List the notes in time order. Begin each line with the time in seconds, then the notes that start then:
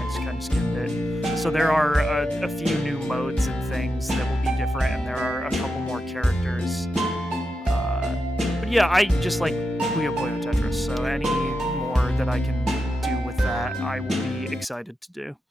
Already playing: C2 F3 C4 F4 A4 C6
0.15 C4 F4 A4 A5, closed hi-hat
0.50 A#1 A#2 D3 F3 A#3 D4 A#4, kick, closed hi-hat
0.86 F3 A#3 D4 A#4, closed hi-hat
1.23 A#2 D3 F3 A#3 D4 A#4 G5, snare, closed hi-hat
1.58 F3 A#3 D4 A#4 F5, closed hi-hat
1.94 A1 F3 A#3 D4 A#4 D5, kick, closed hi-hat
2.30 F3 A#3 D4 A#4, closed hi-hat
2.65 A#1 A#2 D3 F3 A#3 D4 A#4, snare, closed hi-hat
3.01 F3 A#3 D4 A#4, closed hi-hat
3.37 C2 C3 G3 C4 E4 G4, kick, closed hi-hat
3.72 C4 E4 G4, closed hi-hat
4.08 C2 C3 G3 C4 E4 G4 A5, snare, closed hi-hat
4.43 C4 E4 G4 G5, closed hi-hat
4.80 D2 G3 C4 E4 G4 E5, kick, closed hi-hat
5.15 C4 E4 G4 E5, closed hi-hat
5.50 E2 C3 G3 C4 E4 G4, snare, closed hi-hat
5.86 C4 E4 G4, closed hi-hat
6.23 F2 F3 C4 F4 A4, kick, closed hi-hat
6.59 C4 F4 A4, closed hi-hat
6.94 F3 C4 F4 A4 C6, snare, closed hi-hat
7.30 C4 F4 A4 A5, closed hi-hat
7.65 C2 F3 C4 F4 A4 F5, kick, closed hi-hat
8.02 C4 F4 A4 F5, closed hi-hat
8.38 F3 C4 F4 A4, snare, closed hi-hat
8.74 C4 F4 A4, closed hi-hat
9.09 A#1 A#2 D3 F3 A#3 D4 A#4, kick, closed hi-hat
9.44 F3 A#3 D4 A#4, closed hi-hat
9.80 A#2 D3 F3 A#3 D4 A#4 A#5, snare, closed hi-hat
10.17 F3 A#3 D4 A#4 A5, closed hi-hat
10.53 F1 F3 A#3 D4 A#4, kick, closed hi-hat
10.89 F3 A#3 D4 A#4, closed hi-hat
11.24 A#2 D3 F3 A#3 D4 A#4 C6, snare, closed hi-hat
11.59 F3 A#3 D4 A#4 A#5, closed hi-hat
11.95 C2 C3 G3 C4 E4 C5, kick, closed hi-hat
12.31 C4 E4 C5, closed hi-hat
12.67 C3 G3 C4 E4 C5 A5, snare, closed hi-hat
13.03 C4 E4 C5 G5, closed hi-hat
13.38 G2 G3 C4 E4 C5, kick, closed hi-hat
13.42 C5
13.74 C4 E4 C5, closed hi-hat
14.10 C3 G3 C4 E4 C5, snare, closed hi-hat
14.46 C4 E4 C5, closed hi-hat